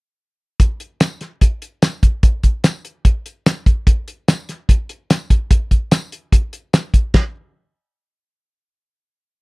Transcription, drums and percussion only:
0.60 kick, closed hi-hat
0.80 closed hi-hat
1.00 snare, closed hi-hat, tambourine
1.21 snare, closed hi-hat
1.41 kick, closed hi-hat
1.62 closed hi-hat
1.82 snare, closed hi-hat, tambourine
2.03 kick, closed hi-hat
2.23 kick, closed hi-hat
2.43 kick, closed hi-hat
2.64 snare, closed hi-hat, tambourine
2.85 closed hi-hat
3.05 kick, closed hi-hat
3.26 closed hi-hat
3.46 snare, closed hi-hat, tambourine
3.66 kick, closed hi-hat
3.87 kick, closed hi-hat
4.08 closed hi-hat
4.28 snare, closed hi-hat, tambourine
4.49 snare, closed hi-hat
4.69 kick, closed hi-hat
4.89 closed hi-hat
5.10 snare, closed hi-hat, tambourine
5.30 kick, closed hi-hat
5.51 kick, closed hi-hat
5.71 kick, closed hi-hat
5.91 snare, closed hi-hat, tambourine
6.12 closed hi-hat
6.32 kick, closed hi-hat
6.53 closed hi-hat
6.73 snare, closed hi-hat, tambourine
6.94 kick, closed hi-hat
7.14 kick, snare, ride bell

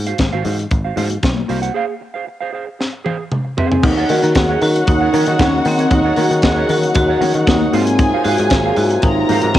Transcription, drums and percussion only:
0.07 closed hi-hat
0.18 kick, snare, closed hi-hat, high conga
0.44 open hi-hat, low conga
0.59 closed hi-hat
0.71 kick, closed hi-hat
0.97 open hi-hat, muted conga, low conga
1.10 closed hi-hat
1.23 kick, snare, closed hi-hat, high conga
1.37 high conga
1.49 open hi-hat
1.63 closed hi-hat, high conga
2.81 snare
3.06 high tom
3.32 mid tom
3.58 floor tom
3.72 floor tom
3.83 kick, crash, muted conga
4.09 open hi-hat, muted conga
4.23 closed hi-hat
4.35 kick, snare, closed hi-hat, high conga
4.61 open hi-hat
4.76 closed hi-hat
4.86 kick, closed hi-hat, muted conga
5.13 open hi-hat, muted conga, low conga
5.26 closed hi-hat
5.39 kick, snare, closed hi-hat, high conga
5.53 high conga
5.65 open hi-hat
5.79 closed hi-hat
5.91 kick, closed hi-hat, muted conga
6.16 open hi-hat, muted conga
6.31 closed hi-hat
6.42 kick, snare, closed hi-hat, high conga
6.69 open hi-hat, low conga
6.83 closed hi-hat
6.94 kick, closed hi-hat, muted conga
7.22 open hi-hat, muted conga, low conga
7.34 closed hi-hat
7.47 kick, snare, closed hi-hat, high conga
7.61 high conga
7.73 open hi-hat
7.87 closed hi-hat
7.98 kick, closed hi-hat, muted conga
8.24 open hi-hat, muted conga
8.38 closed hi-hat
8.50 kick, snare, closed hi-hat, high conga
8.76 open hi-hat
8.91 closed hi-hat
9.02 kick, closed hi-hat
9.29 open hi-hat, muted conga, low conga
9.42 closed hi-hat
9.54 kick, closed hi-hat, high conga

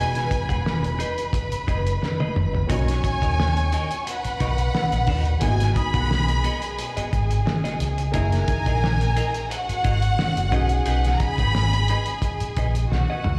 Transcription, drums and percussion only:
0.15 snare, closed hi-hat
0.31 kick, closed hi-hat
0.49 kick, closed hi-hat
0.66 snare
0.84 closed hi-hat
1.00 closed hi-hat
1.18 closed hi-hat
1.33 kick, closed hi-hat
1.52 closed hi-hat
1.68 kick, closed hi-hat
1.86 closed hi-hat
2.03 snare
2.20 high tom
2.36 mid tom
2.54 floor tom
2.70 kick, closed hi-hat
2.88 snare, closed hi-hat
3.04 kick, closed hi-hat
3.22 kick, closed hi-hat
3.40 snare
3.57 closed hi-hat
3.72 closed hi-hat
3.91 closed hi-hat
4.07 closed hi-hat
4.24 closed hi-hat
4.40 kick, closed hi-hat
4.58 closed hi-hat
4.75 snare
4.92 closed hi-hat
5.07 kick, open hi-hat
5.25 closed hi-hat
5.41 kick, closed hi-hat
5.60 snare, closed hi-hat
5.76 kick, closed hi-hat
5.94 kick, closed hi-hat
6.11 snare
6.28 closed hi-hat
6.44 closed hi-hat
6.62 closed hi-hat
6.79 closed hi-hat
6.97 closed hi-hat
7.13 kick, closed hi-hat
7.31 closed hi-hat
7.47 snare
7.65 snare, closed hi-hat
7.80 closed hi-hat
7.98 closed hi-hat
8.14 kick, closed hi-hat
8.32 snare, closed hi-hat
8.48 kick, closed hi-hat
8.66 kick, closed hi-hat
8.84 snare
9.01 closed hi-hat
9.17 closed hi-hat
9.34 closed hi-hat
9.51 closed hi-hat
9.69 closed hi-hat
9.84 kick, closed hi-hat
10.02 closed hi-hat
10.19 snare
10.37 closed hi-hat
10.52 kick, closed hi-hat
10.69 closed hi-hat
10.86 closed hi-hat
11.04 snare, closed hi-hat
11.20 kick, closed hi-hat
11.38 kick, closed hi-hat
11.55 snare
11.73 closed hi-hat
11.88 closed hi-hat
12.06 closed hi-hat
12.22 kick, closed hi-hat
12.40 closed hi-hat
12.57 kick, closed hi-hat
12.75 closed hi-hat
12.92 snare
13.24 mid tom

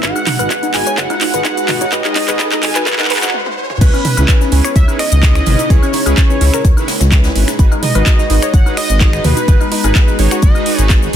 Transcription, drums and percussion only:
0.03 kick, clap, closed hi-hat, shaker
0.16 high woodblock, shaker
0.27 clap, open hi-hat, mid tom, high conga
0.39 closed hi-hat, high woodblock, shaker
0.50 kick, clap, closed hi-hat, shaker
0.63 closed hi-hat, high conga, shaker
0.74 clap, open hi-hat
0.87 closed hi-hat, shaker
0.98 kick, clap, closed hi-hat, shaker
1.10 closed hi-hat, high conga, high woodblock, shaker
1.21 clap, open hi-hat
1.34 closed hi-hat, shaker
1.45 kick, clap, closed hi-hat, high conga, shaker
1.57 closed hi-hat, shaker
1.69 clap, open hi-hat, mid tom
1.81 closed hi-hat, high conga, shaker
1.92 kick, clap, closed hi-hat, shaker
2.05 clap, high woodblock, shaker
2.16 clap, open hi-hat, high conga
2.28 clap, closed hi-hat, high woodblock, shaker
2.39 kick, clap, closed hi-hat, shaker
2.52 clap, closed hi-hat, high conga, shaker
2.63 clap, open hi-hat
2.75 clap, closed hi-hat, shaker
2.87 kick, clap, closed hi-hat, shaker
2.93 clap
2.99 clap, closed hi-hat, high conga, high woodblock, shaker
3.05 clap
3.10 clap, open hi-hat
3.16 clap
3.23 clap, closed hi-hat, shaker
3.28 clap
3.34 high tom
3.46 high tom
3.70 mid tom
3.81 kick, closed hi-hat, crash, shaker
3.94 high woodblock, shaker
4.05 closed hi-hat, open hi-hat, mid tom, high conga
4.17 closed hi-hat, high woodblock, shaker
4.28 kick, snare, clap, closed hi-hat, shaker
4.41 snare, high conga, shaker
4.52 closed hi-hat, open hi-hat
4.65 finger snap, closed hi-hat, shaker
4.76 kick, closed hi-hat, shaker
4.88 high conga, high woodblock, shaker
4.99 finger snap, closed hi-hat, open hi-hat
5.12 closed hi-hat, shaker
5.23 kick, snare, clap, closed hi-hat, high conga, shaker
5.35 finger snap, snare, shaker
5.46 closed hi-hat, open hi-hat, mid tom
5.59 closed hi-hat, high conga, shaker
5.70 kick, closed hi-hat, shaker
5.82 closed hi-hat, high woodblock, shaker
5.93 closed hi-hat, open hi-hat, high conga
6.06 closed hi-hat, high woodblock, shaker
6.17 kick, snare, clap, closed hi-hat, shaker
6.30 closed hi-hat, high conga, shaker
6.41 closed hi-hat, open hi-hat
6.54 finger snap, closed hi-hat, shaker
6.64 kick, closed hi-hat, shaker
6.77 high conga, high woodblock, shaker
6.88 snare, closed hi-hat, open hi-hat
7.00 snare, closed hi-hat, shaker
7.11 kick, snare, clap, closed hi-hat, high conga, shaker
7.24 snare, closed hi-hat, shaker
7.36 closed hi-hat, open hi-hat
7.48 finger snap, snare, closed hi-hat, high conga, shaker
7.59 kick, closed hi-hat, shaker
7.72 high woodblock, shaker
7.83 closed hi-hat, open hi-hat, mid tom, high conga
7.95 closed hi-hat, high woodblock, shaker
8.06 kick, snare, clap, closed hi-hat, shaker
8.19 snare, high conga, shaker
8.30 closed hi-hat, open hi-hat
8.42 finger snap, closed hi-hat, shaker
8.54 kick, closed hi-hat, shaker
8.66 high conga, high woodblock, shaker
8.77 finger snap, closed hi-hat, open hi-hat
8.90 closed hi-hat, shaker
9.00 kick, snare, clap, closed hi-hat, high conga, shaker
9.13 finger snap, snare, shaker
9.24 closed hi-hat, open hi-hat, mid tom
9.37 closed hi-hat, high conga, shaker
9.48 kick, closed hi-hat, shaker
9.60 closed hi-hat, high woodblock, shaker
9.72 closed hi-hat, open hi-hat, high conga
9.84 closed hi-hat, high woodblock, shaker
9.95 kick, snare, clap, closed hi-hat, shaker
10.08 closed hi-hat, high conga, shaker
10.19 closed hi-hat, open hi-hat
10.31 finger snap, closed hi-hat, shaker
10.42 kick, closed hi-hat, shaker
10.55 high conga, high woodblock, shaker
10.66 closed hi-hat, open hi-hat
10.79 closed hi-hat, shaker
10.90 kick, snare, clap, closed hi-hat, high conga, shaker
11.02 shaker

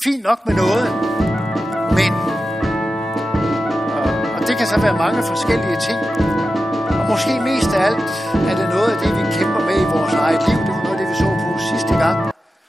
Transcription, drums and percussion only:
0.49 concert bass drum, snare
0.66 snare
0.84 snare
1.02 snare
1.20 concert bass drum, snare
1.55 snare
1.91 concert bass drum, snare
2.27 snare
2.62 concert bass drum, snare
3.16 snare
3.34 concert bass drum, snare
3.51 snare
3.70 snare
3.87 snare
4.05 concert bass drum, snare
4.23 snare
4.41 snare
4.77 concert bass drum, snare
5.12 snare
5.48 concert bass drum, snare
6.02 snare
6.19 concert bass drum, snare
6.37 snare
6.55 snare
6.72 snare
6.90 concert bass drum, snare
7.08 snare
7.27 snare
7.62 concert bass drum, snare
7.98 snare
8.34 concert bass drum, snare
8.87 snare
9.05 concert bass drum, snare
9.23 snare
9.41 snare
9.58 snare
9.77 concert bass drum, snare
9.95 snare
10.12 snare
10.31 snare
10.48 concert bass drum, snare
10.84 snare
11.20 concert bass drum, snare
11.55 snare
11.73 snare
11.91 concert bass drum, snare
12.27 snare

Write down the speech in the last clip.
fint nok med nåden, men, øh, og det kan så være mange forskellige ting, og måske mest af alt er det noget af det, vi kæmper med i vores eget liv. Det var noget af det, vi så på sidste gang.